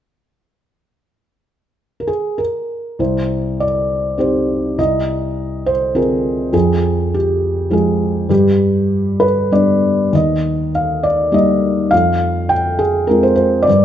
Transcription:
2.00 2.07 A#4 soft
2.07 2.39 G#4 medium
2.38 3.01 A#4 medium
2.99 4.75 C2 soft
2.99 3.62 C5 medium
3.60 4.16 D5 medium
4.18 4.76 C4 soft
4.18 4.76 D#4 soft
4.18 4.76 G4 soft
4.18 4.81 C5 medium
4.78 6.50 C2 soft
4.78 5.69 D#5 medium
5.66 5.96 C5 medium
5.95 6.52 C4 soft
5.95 6.52 F4 soft
5.95 6.52 G#4 soft
5.95 6.56 A#4 medium
6.53 8.25 F2 medium
6.53 7.14 G#4 medium
7.14 7.73 G4 medium
7.70 8.28 F3 soft
7.70 8.28 G#3 soft
7.70 8.28 F4 soft
7.70 8.32 G#4 medium
8.29 10.08 G2 medium
8.29 9.24 G4 medium
9.20 9.52 B4 medium
9.51 10.11 G3 soft
9.51 10.11 B3 soft
9.51 10.11 D4 soft
9.51 10.15 D5 medium
10.12 11.88 D#2 soft
10.12 10.70 D#5 medium
10.75 11.04 F5 medium
11.03 11.34 D5 medium
11.32 11.90 G3 soft
11.32 11.90 A#3 soft
11.32 11.91 D#4 soft
11.32 11.89 D#5 medium
11.91 13.64 F2 soft
11.91 12.52 F5 medium
12.49 12.80 G5 medium
12.79 13.06 G#4 medium
13.07 13.65 G#3 soft
13.07 13.66 C4 soft
13.07 13.66 F4 soft
13.07 13.23 A#4 medium
13.23 13.34 C5 medium
13.36 13.64 C5 medium
13.62 13.85 D5 medium
13.68 13.85 G2 medium

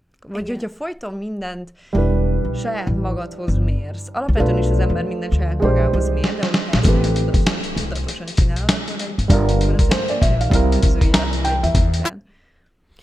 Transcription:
1.93 2.37 E1 medium
1.93 4.35 G3 medium
1.93 4.36 D4 medium
1.93 4.37 E4 soft
1.98 4.37 B4 medium
2.45 2.54 B1 medium
2.87 3.13 A1 medium
3.48 3.74 G1 medium
4.29 4.38 C2 medium
4.37 4.82 B1 medium
4.37 5.58 A3 medium
4.37 5.59 D4 medium
4.37 5.60 F4 medium
4.42 5.61 B4 medium
4.90 4.99 E2 medium
5.32 5.58 D2 medium
5.60 5.88 A#1 medium
5.60 6.81 G#3 medium
5.60 6.82 D4 medium
5.60 6.83 G4 medium
5.65 6.84 C5 medium
5.93 6.19 C2 medium
6.24 snare medium
6.43 snare medium
6.54 snare medium
6.73 6.83 A#1 medium
6.73 snare medium
6.83 7.27 A1 loud
6.83 9.25 A3 medium
6.83 9.26 C4 medium
6.83 9.26 G4 medium
6.83 kick loud
6.83 closed hi-hat medium
6.88 9.27 B4 medium
7.04 closed hi-hat soft
7.16 closed hi-hat medium
7.34 7.44 E2 medium
7.34 kick medium
7.34 closed hi-hat soft
7.46 snare loud
7.46 closed hi-hat medium
7.64 closed hi-hat soft
7.77 8.03 C2 medium
7.77 closed hi-hat medium
7.95 closed hi-hat soft
8.08 closed hi-hat medium
8.28 closed hi-hat soft
8.37 8.64 B1 medium
8.37 kick medium
8.37 closed hi-hat medium
8.56 closed hi-hat soft
8.69 snare medium
8.69 closed hi-hat medium
8.88 closed hi-hat soft
8.99 closed hi-hat medium
9.18 9.28 G#1 medium
9.18 closed hi-hat soft
9.28 9.72 G1 medium
9.28 10.48 G3 medium
9.28 10.50 D4 medium
9.28 10.51 F4 medium
9.28 kick loud
9.28 closed hi-hat medium
9.33 9.62 A#4 medium
9.49 closed hi-hat soft
9.61 closed hi-hat medium
9.79 9.89 C2 medium
9.79 9.91 A#4 medium
9.79 kick medium
9.79 closed hi-hat soft
9.91 10.09 C5 medium
9.91 snare loud
9.91 closed hi-hat medium
10.08 10.21 D5 medium
10.08 closed hi-hat soft
10.22 10.48 A#1 medium
10.22 10.40 E5 medium
10.22 kick medium
10.22 closed hi-hat medium
10.41 10.70 F5 medium
10.41 closed hi-hat soft
10.50 10.78 C2 medium
10.50 11.71 G3 medium
10.50 11.72 C4 medium
10.50 11.73 E4 medium
10.50 kick medium
10.50 closed hi-hat medium
10.55 11.73 A#4 medium
10.72 closed hi-hat soft
10.82 11.59 C2 medium
10.82 kick medium
10.82 closed hi-hat medium
11.01 kick medium
11.01 closed hi-hat soft
11.14 11.43 A#5 medium
11.14 snare medium
11.14 closed hi-hat medium
11.33 closed hi-hat soft
11.44 11.62 G5 medium
11.44 closed hi-hat medium
11.63 11.73 E2 medium
11.63 11.92 E5 medium
11.63 closed hi-hat soft
11.75 12.01 E2 medium
11.75 kick loud
11.75 closed hi-hat medium
11.94 closed hi-hat medium
12.06 closed hi-hat medium

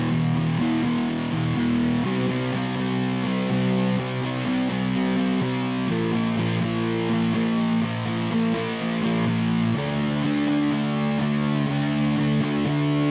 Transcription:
0.00 0.11 B2 loud
0.00 0.13 E3 loud
0.10 0.58 E2 medium
0.10 0.37 B2 loud
0.10 0.34 E3 medium
0.35 0.59 B2 medium
0.35 0.62 E3 medium
0.59 1.08 E2 medium
0.59 0.85 B2 medium
0.59 0.83 E3 medium
0.83 1.34 B2 medium
0.83 1.32 E3 medium
1.32 1.56 B2 medium
1.32 1.58 E3 medium
1.55 2.02 E2 loud
1.55 2.03 B2 medium
1.55 2.05 E3 loud
2.04 2.52 C3 medium
2.04 2.30 G3 loud
2.04 2.27 C4 loud
2.28 2.54 G3 medium
2.28 2.56 C4 medium
2.53 3.49 C3 medium
2.53 2.80 G3 medium
2.53 2.76 C4 medium
2.76 3.26 G3 medium
2.76 3.24 C4 medium
3.24 3.49 G3 medium
3.24 3.52 C4 medium
3.49 3.96 C3 medium
3.49 3.98 G3 medium
3.49 4.00 C4 loud
3.97 4.44 C3 medium
3.97 4.24 G3 medium
3.97 4.21 C4 loud
4.21 4.46 G3 medium
4.21 4.48 C4 medium
4.45 4.94 C3 medium
4.45 4.71 G3 medium
4.45 4.68 C4 medium
4.69 5.18 G3 medium
4.69 5.16 C4 medium
5.16 5.41 G3 medium
5.16 5.43 C4 medium
5.40 5.88 C3 loud
5.40 5.89 G3 loud
5.40 5.91 C4 loud
5.88 6.37 A#2 medium
5.88 6.16 F3 loud
5.88 6.13 A#3 loud
6.13 6.38 F3 medium
6.13 6.40 A#3 medium
6.37 7.33 A#2 medium
6.37 6.64 F3 medium
6.37 6.60 A#3 medium
6.61 7.12 F3 medium
6.61 7.08 A#3 medium
7.10 7.35 F3 medium
7.10 7.35 A#3 medium
7.33 7.81 A#2 medium
7.33 7.82 F3 loud
7.33 7.84 A#3 loud
7.82 8.30 A#2 medium
7.82 8.08 F3 medium
7.82 8.04 A#3 loud
8.05 8.31 F3 medium
8.05 8.33 A#3 medium
8.31 8.79 A#2 medium
8.31 8.56 F3 medium
8.31 8.53 A#3 medium
8.54 9.05 F3 medium
8.54 9.01 A#3 medium
9.03 9.27 F3 medium
9.03 9.28 A#3 medium
9.26 9.74 A#2 loud
9.26 9.75 F3 loud
9.26 9.76 A#3 loud
9.75 10.23 D3 medium
9.75 10.25 A3 medium
9.75 10.26 D4 loud
10.23 10.71 D3 medium
10.23 10.50 A3 medium
10.23 10.47 D4 medium
10.47 10.72 A3 medium
10.47 10.74 D4 medium
10.71 11.18 D3 medium
10.71 11.20 A3 medium
10.71 11.22 D4 loud
11.19 11.67 D3 medium
11.19 11.68 A3 medium
11.19 11.71 D4 medium
11.68 12.15 D3 medium
11.68 12.17 A3 medium
11.68 12.19 D4 medium
12.17 12.64 D3 medium
12.17 12.43 A3 medium
12.17 12.40 D4 medium
12.41 12.66 A3 medium
12.41 12.68 D4 medium
12.65 13.10 D3 loud
12.65 13.10 A3 loud
12.65 13.10 D4 loud

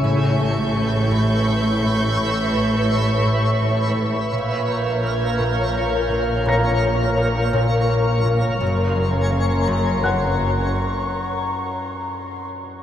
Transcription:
0.00 4.08 A1 soft
0.00 4.08 A2 soft
0.00 1.10 A2 medium
0.00 3.22 C#4 soft
0.00 0.36 C#5 soft
0.00 0.36 E6 soft
0.04 4.33 B4 medium
0.04 4.29 C#5 soft
0.04 4.29 E5 soft
0.04 3.93 C#6 soft
0.04 3.22 G6 soft
0.40 0.75 A3 soft
0.76 1.46 A3 soft
1.11 1.81 A2 medium
1.47 2.52 A3 soft
1.82 2.17 A2 soft
2.18 3.24 A2 soft
2.54 2.88 A3 soft
2.89 3.60 A3 soft
3.25 3.95 A2 soft
3.61 4.35 A3 soft
3.96 4.35 A2 soft
4.32 8.57 A#1 soft
4.32 5.38 A#2 soft
4.32 8.57 A#2 soft
4.32 8.60 A#4 soft
4.32 8.57 C#5 soft
4.32 8.61 F5 soft
4.32 8.21 F6 soft
4.32 7.50 G6 soft
4.32 6.78 G#6 soft
4.68 5.02 A#3 soft
5.03 5.73 A#3 soft
5.39 6.09 A#2 soft
5.74 6.80 A#3 soft
6.10 6.44 A#2 soft
6.46 7.52 A#2 soft
6.46 8.57 A#5 soft
6.46 8.58 A#6 soft
6.81 7.16 A#3 soft
7.17 7.88 A#3 soft
7.53 8.24 A#2 medium
7.89 11.79 A#3 soft
8.25 8.64 A#2 soft
8.60 10.71 F#1 soft
8.60 10.71 F#2 medium
8.60 9.66 F#2 soft
8.60 10.71 A#4 soft
8.60 10.71 C#5 medium
8.60 10.75 G#5 soft
8.60 12.51 A#5 soft
8.60 11.00 C6 soft
8.96 9.31 F#3 soft
9.32 10.03 F#3 soft
9.67 10.38 F#2 soft
10.04 12.83 F#3 soft
10.04 10.71 F#5 soft
10.04 11.00 C#6 soft
10.04 10.71 F#6 soft
10.39 12.83 F#2 soft
11.00 11.79 C#6 soft
11.90 12.50 C6 soft

